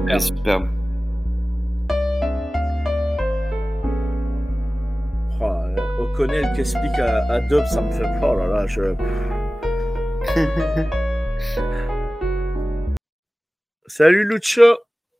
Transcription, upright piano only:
0, 0, Header, 1, 2, 480
1, 0, Start_track
1, 0, Tempo, 645161
1, 931, Time_signature, 4, 2, 24, 8
1, 9649, End_track
2, 0, Start_track
2, 0, Title_t, "Upright piano"
2, 0, Program_c, 0, 0
2, 0, Note_on_c, 0, 54, 52
2, 0, Note_on_c, 0, 56, 46
2, 0, Note_on_c, 0, 58, 51
2, 0, Note_on_c, 0, 59, 51
2, 0, Note_on_c, 0, 61, 59
2, 0, Note_on_c, 0, 70, 82
2, 185, Note_off_c, 0, 70, 0
2, 186, Note_off_c, 0, 54, 0
2, 188, Note_off_c, 0, 58, 0
2, 189, Note_off_c, 0, 59, 0
2, 190, Note_off_c, 0, 61, 0
2, 901, Note_off_c, 0, 56, 0
2, 1411, Note_on_c, 0, 74, 107
2, 1646, Note_on_c, 0, 68, 47
2, 1650, Note_on_c, 0, 60, 46
2, 1652, Note_on_c, 0, 76, 95
2, 1655, Note_on_c, 0, 62, 61
2, 1658, Note_off_c, 0, 74, 0
2, 1891, Note_on_c, 0, 77, 100
2, 1899, Note_off_c, 0, 76, 0
2, 2115, Note_off_c, 0, 77, 0
2, 2125, Note_on_c, 0, 74, 99
2, 2351, Note_off_c, 0, 74, 0
2, 2370, Note_on_c, 0, 72, 94
2, 2594, Note_off_c, 0, 72, 0
2, 2616, Note_on_c, 0, 69, 80
2, 2819, Note_off_c, 0, 68, 0
2, 2821, Note_off_c, 0, 60, 0
2, 2823, Note_off_c, 0, 62, 0
2, 2848, Note_on_c, 0, 68, 50
2, 2853, Note_on_c, 0, 59, 46
2, 2859, Note_on_c, 0, 61, 56
2, 3064, Note_off_c, 0, 69, 0
2, 4295, Note_on_c, 0, 71, 85
2, 4646, Note_off_c, 0, 71, 0
2, 4679, Note_on_c, 0, 73, 91
2, 4740, Note_off_c, 0, 68, 0
2, 4742, Note_off_c, 0, 59, 0
2, 4746, Note_off_c, 0, 61, 0
2, 4769, Note_off_c, 0, 73, 0
2, 4774, Note_on_c, 0, 54, 47
2, 4778, Note_on_c, 0, 58, 50
2, 4782, Note_on_c, 0, 59, 56
2, 4787, Note_on_c, 0, 78, 98
2, 4839, Note_off_c, 0, 78, 0
2, 5023, Note_on_c, 0, 77, 95
2, 5147, Note_off_c, 0, 77, 0
2, 5163, Note_on_c, 0, 78, 110
2, 5261, Note_off_c, 0, 78, 0
2, 5262, Note_on_c, 0, 77, 113
2, 5463, Note_off_c, 0, 54, 0
2, 5465, Note_off_c, 0, 58, 0
2, 5467, Note_off_c, 0, 59, 0
2, 5641, Note_on_c, 0, 76, 103
2, 5647, Note_off_c, 0, 77, 0
2, 5734, Note_on_c, 0, 53, 59
2, 5735, Note_on_c, 0, 57, 54
2, 5740, Note_on_c, 0, 59, 56
2, 5742, Note_on_c, 0, 64, 62
2, 5953, Note_off_c, 0, 76, 0
2, 5980, Note_on_c, 0, 77, 94
2, 6105, Note_off_c, 0, 77, 0
2, 6114, Note_on_c, 0, 76, 83
2, 6336, Note_off_c, 0, 76, 0
2, 6663, Note_off_c, 0, 53, 0
2, 6663, Note_off_c, 0, 57, 0
2, 6666, Note_off_c, 0, 59, 0
2, 6667, Note_off_c, 0, 64, 0
2, 6688, Note_on_c, 0, 56, 52
2, 6689, Note_on_c, 0, 66, 70
2, 6693, Note_on_c, 0, 58, 45
2, 6698, Note_on_c, 0, 65, 51
2, 6925, Note_on_c, 0, 68, 72
2, 6938, Note_off_c, 0, 66, 0
2, 7151, Note_off_c, 0, 68, 0
2, 7162, Note_on_c, 0, 70, 100
2, 7395, Note_off_c, 0, 70, 0
2, 7406, Note_on_c, 0, 70, 78
2, 7598, Note_on_c, 0, 72, 66
2, 7611, Note_off_c, 0, 70, 0
2, 7647, Note_off_c, 0, 72, 0
2, 7649, Note_on_c, 0, 73, 106
2, 7884, Note_on_c, 0, 75, 105
2, 7897, Note_off_c, 0, 73, 0
2, 8064, Note_off_c, 0, 75, 0
2, 8076, Note_on_c, 0, 75, 66
2, 8123, Note_on_c, 0, 73, 95
2, 8126, Note_off_c, 0, 75, 0
2, 8580, Note_off_c, 0, 56, 0
2, 8583, Note_off_c, 0, 58, 0
2, 8585, Note_off_c, 0, 65, 0
2, 8608, Note_on_c, 0, 71, 81
2, 8612, Note_on_c, 0, 56, 50
2, 8617, Note_on_c, 0, 62, 46
2, 8621, Note_on_c, 0, 66, 56
2, 8622, Note_off_c, 0, 73, 0
2, 8845, Note_on_c, 0, 68, 78
2, 8857, Note_off_c, 0, 71, 0
2, 8945, Note_off_c, 0, 56, 0
2, 8948, Note_off_c, 0, 62, 0
2, 8950, Note_off_c, 0, 66, 0
2, 9071, Note_off_c, 0, 68, 0
2, 9085, Note_on_c, 0, 66, 77
2, 9332, Note_off_c, 0, 66, 0
2, 9337, Note_on_c, 0, 56, 41
2, 9339, Note_on_c, 0, 62, 39
2, 9343, Note_on_c, 0, 66, 43
2, 9551, Note_off_c, 0, 56, 0
2, 9552, Note_off_c, 0, 62, 0
2, 9554, Note_off_c, 0, 66, 0
2, 9649, End_track
0, 0, End_of_file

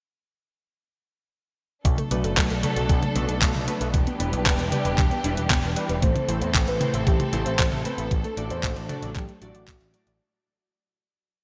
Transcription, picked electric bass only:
0, 0, Header, 1, 2, 480
1, 0, Start_track
1, 0, Tempo, 521739
1, 1702, Time_signature, 4, 2, 24, 8
1, 10521, End_track
2, 0, Start_track
2, 0, Title_t, "Picked electric bass"
2, 0, Program_c, 0, 34
2, 1702, Note_on_c, 0, 35, 97
2, 1809, Note_off_c, 0, 35, 0
2, 1942, Note_on_c, 0, 35, 92
2, 2050, Note_off_c, 0, 35, 0
2, 2063, Note_on_c, 0, 30, 83
2, 2170, Note_off_c, 0, 30, 0
2, 2182, Note_on_c, 0, 35, 107
2, 2290, Note_off_c, 0, 35, 0
2, 2302, Note_on_c, 0, 35, 74
2, 2410, Note_off_c, 0, 35, 0
2, 2543, Note_on_c, 0, 35, 81
2, 2650, Note_off_c, 0, 35, 0
2, 2662, Note_on_c, 0, 35, 96
2, 2770, Note_off_c, 0, 35, 0
2, 2903, Note_on_c, 0, 35, 94
2, 3010, Note_off_c, 0, 35, 0
2, 3023, Note_on_c, 0, 35, 74
2, 3130, Note_off_c, 0, 35, 0
2, 3142, Note_on_c, 0, 35, 98
2, 3249, Note_off_c, 0, 35, 0
2, 3263, Note_on_c, 0, 35, 74
2, 3370, Note_off_c, 0, 35, 0
2, 3503, Note_on_c, 0, 35, 79
2, 3610, Note_off_c, 0, 35, 0
2, 3622, Note_on_c, 0, 28, 96
2, 3730, Note_off_c, 0, 28, 0
2, 3863, Note_on_c, 0, 28, 96
2, 3970, Note_off_c, 0, 28, 0
2, 3983, Note_on_c, 0, 35, 87
2, 4090, Note_off_c, 0, 35, 0
2, 4102, Note_on_c, 0, 28, 105
2, 4210, Note_off_c, 0, 28, 0
2, 4223, Note_on_c, 0, 28, 76
2, 4330, Note_off_c, 0, 28, 0
2, 4462, Note_on_c, 0, 28, 82
2, 4570, Note_off_c, 0, 28, 0
2, 4582, Note_on_c, 0, 28, 101
2, 4690, Note_off_c, 0, 28, 0
2, 4822, Note_on_c, 0, 28, 92
2, 4929, Note_off_c, 0, 28, 0
2, 4942, Note_on_c, 0, 28, 78
2, 5050, Note_off_c, 0, 28, 0
2, 5062, Note_on_c, 0, 28, 97
2, 5170, Note_off_c, 0, 28, 0
2, 5182, Note_on_c, 0, 28, 78
2, 5290, Note_off_c, 0, 28, 0
2, 5422, Note_on_c, 0, 28, 78
2, 5530, Note_off_c, 0, 28, 0
2, 5542, Note_on_c, 0, 33, 96
2, 5649, Note_off_c, 0, 33, 0
2, 5782, Note_on_c, 0, 33, 93
2, 5890, Note_off_c, 0, 33, 0
2, 5902, Note_on_c, 0, 40, 83
2, 6010, Note_off_c, 0, 40, 0
2, 6022, Note_on_c, 0, 33, 104
2, 6130, Note_off_c, 0, 33, 0
2, 6142, Note_on_c, 0, 33, 73
2, 6250, Note_off_c, 0, 33, 0
2, 6382, Note_on_c, 0, 33, 82
2, 6489, Note_off_c, 0, 33, 0
2, 6502, Note_on_c, 0, 33, 100
2, 6610, Note_off_c, 0, 33, 0
2, 6742, Note_on_c, 0, 33, 94
2, 6850, Note_off_c, 0, 33, 0
2, 6863, Note_on_c, 0, 33, 79
2, 6970, Note_off_c, 0, 33, 0
2, 6983, Note_on_c, 0, 33, 95
2, 7090, Note_off_c, 0, 33, 0
2, 7102, Note_on_c, 0, 33, 73
2, 7210, Note_off_c, 0, 33, 0
2, 7343, Note_on_c, 0, 33, 77
2, 7450, Note_off_c, 0, 33, 0
2, 7462, Note_on_c, 0, 33, 98
2, 7569, Note_off_c, 0, 33, 0
2, 7702, Note_on_c, 0, 33, 95
2, 7810, Note_off_c, 0, 33, 0
2, 7822, Note_on_c, 0, 40, 86
2, 7930, Note_off_c, 0, 40, 0
2, 7942, Note_on_c, 0, 33, 102
2, 8050, Note_off_c, 0, 33, 0
2, 8063, Note_on_c, 0, 33, 76
2, 8170, Note_off_c, 0, 33, 0
2, 8303, Note_on_c, 0, 33, 81
2, 8410, Note_off_c, 0, 33, 0
2, 8422, Note_on_c, 0, 33, 101
2, 8529, Note_off_c, 0, 33, 0
2, 8663, Note_on_c, 0, 33, 93
2, 8770, Note_off_c, 0, 33, 0
2, 8783, Note_on_c, 0, 33, 78
2, 8890, Note_off_c, 0, 33, 0
2, 8902, Note_on_c, 0, 33, 98
2, 9009, Note_off_c, 0, 33, 0
2, 9023, Note_on_c, 0, 33, 77
2, 9130, Note_off_c, 0, 33, 0
2, 9263, Note_on_c, 0, 33, 82
2, 9370, Note_off_c, 0, 33, 0
2, 10521, End_track
0, 0, End_of_file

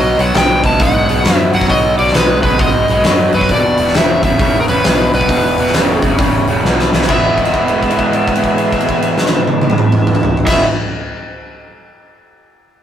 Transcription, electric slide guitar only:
0, 0, Header, 1, 2, 480
1, 0, Start_track
1, 0, Key_signature, 4, "major"
1, 0, Tempo, 449775
1, 1813, Time_signature, 4, 2, 24, 8
1, 13683, End_track
2, 0, Start_track
2, 0, Title_t, "Electric slide guitar"
2, 0, Program_c, 0, 29
2, 0, Note_on_c, 0, 75, 88
2, 221, Note_on_c, 0, 78, 87
2, 222, Note_off_c, 0, 75, 0
2, 389, Note_off_c, 0, 78, 0
2, 401, Note_on_c, 0, 79, 98
2, 698, Note_off_c, 0, 79, 0
2, 702, Note_on_c, 0, 81, 97
2, 870, Note_off_c, 0, 81, 0
2, 870, Note_on_c, 0, 78, 93
2, 1467, Note_off_c, 0, 78, 0
2, 1467, Note_on_c, 0, 76, 93
2, 1639, Note_off_c, 0, 76, 0
2, 1651, Note_on_c, 0, 78, 92
2, 1807, Note_off_c, 0, 78, 0
2, 1818, Note_on_c, 0, 75, 96
2, 2100, Note_off_c, 0, 75, 0
2, 2123, Note_on_c, 0, 74, 82
2, 2293, Note_on_c, 0, 71, 87
2, 2299, Note_off_c, 0, 74, 0
2, 2583, Note_off_c, 0, 71, 0
2, 2596, Note_on_c, 0, 71, 89
2, 2776, Note_off_c, 0, 71, 0
2, 2777, Note_on_c, 0, 75, 86
2, 3569, Note_on_c, 0, 71, 73
2, 3583, Note_off_c, 0, 75, 0
2, 3724, Note_off_c, 0, 71, 0
2, 3751, Note_on_c, 0, 74, 92
2, 4187, Note_off_c, 0, 74, 0
2, 4232, Note_on_c, 0, 76, 87
2, 4519, Note_off_c, 0, 76, 0
2, 4531, Note_on_c, 0, 76, 97
2, 4881, Note_off_c, 0, 76, 0
2, 4912, Note_on_c, 0, 70, 68
2, 5001, Note_off_c, 0, 70, 0
2, 5005, Note_on_c, 0, 71, 82
2, 5478, Note_off_c, 0, 71, 0
2, 5491, Note_on_c, 0, 71, 78
2, 6399, Note_off_c, 0, 71, 0
2, 7579, Note_on_c, 0, 76, 75
2, 11064, Note_off_c, 0, 76, 0
2, 11172, Note_on_c, 0, 76, 77
2, 11343, Note_off_c, 0, 76, 0
2, 13683, End_track
0, 0, End_of_file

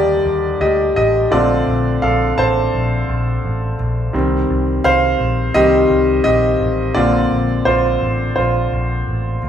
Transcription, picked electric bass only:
0, 0, Header, 1, 2, 480
1, 0, Start_track
1, 0, Key_signature, -2, "major"
1, 0, Tempo, 705882
1, 894, Time_signature, 4, 2, 24, 8
1, 6447, End_track
2, 0, Start_track
2, 0, Title_t, "Picked electric bass"
2, 0, Program_c, 0, 34
2, 0, Note_on_c, 0, 39, 95
2, 130, Note_off_c, 0, 39, 0
2, 174, Note_on_c, 0, 39, 89
2, 371, Note_off_c, 0, 39, 0
2, 414, Note_on_c, 0, 38, 99
2, 611, Note_off_c, 0, 38, 0
2, 654, Note_on_c, 0, 33, 89
2, 851, Note_off_c, 0, 33, 0
2, 897, Note_on_c, 0, 34, 102
2, 1092, Note_off_c, 0, 34, 0
2, 1136, Note_on_c, 0, 34, 104
2, 1332, Note_off_c, 0, 34, 0
2, 1378, Note_on_c, 0, 34, 90
2, 1573, Note_off_c, 0, 34, 0
2, 1618, Note_on_c, 0, 33, 96
2, 1813, Note_off_c, 0, 33, 0
2, 1860, Note_on_c, 0, 34, 88
2, 2054, Note_off_c, 0, 34, 0
2, 2099, Note_on_c, 0, 34, 108
2, 2294, Note_off_c, 0, 34, 0
2, 2340, Note_on_c, 0, 33, 97
2, 2534, Note_off_c, 0, 33, 0
2, 2578, Note_on_c, 0, 34, 109
2, 2773, Note_off_c, 0, 34, 0
2, 2815, Note_on_c, 0, 36, 108
2, 3011, Note_off_c, 0, 36, 0
2, 3059, Note_on_c, 0, 36, 114
2, 3254, Note_off_c, 0, 36, 0
2, 3294, Note_on_c, 0, 36, 83
2, 3491, Note_off_c, 0, 36, 0
2, 3534, Note_on_c, 0, 34, 97
2, 3731, Note_off_c, 0, 34, 0
2, 3771, Note_on_c, 0, 36, 95
2, 3969, Note_off_c, 0, 36, 0
2, 4012, Note_on_c, 0, 36, 102
2, 4210, Note_off_c, 0, 36, 0
2, 4252, Note_on_c, 0, 34, 88
2, 4450, Note_off_c, 0, 34, 0
2, 4492, Note_on_c, 0, 33, 95
2, 4690, Note_off_c, 0, 33, 0
2, 4733, Note_on_c, 0, 34, 105
2, 4930, Note_off_c, 0, 34, 0
2, 4972, Note_on_c, 0, 34, 87
2, 5170, Note_off_c, 0, 34, 0
2, 5212, Note_on_c, 0, 34, 92
2, 5410, Note_off_c, 0, 34, 0
2, 5450, Note_on_c, 0, 33, 87
2, 5648, Note_off_c, 0, 33, 0
2, 5693, Note_on_c, 0, 34, 90
2, 5890, Note_off_c, 0, 34, 0
2, 5932, Note_on_c, 0, 34, 102
2, 6130, Note_off_c, 0, 34, 0
2, 6172, Note_on_c, 0, 33, 80
2, 6370, Note_off_c, 0, 33, 0
2, 6412, Note_on_c, 0, 38, 94
2, 6447, Note_off_c, 0, 38, 0
2, 6447, End_track
0, 0, End_of_file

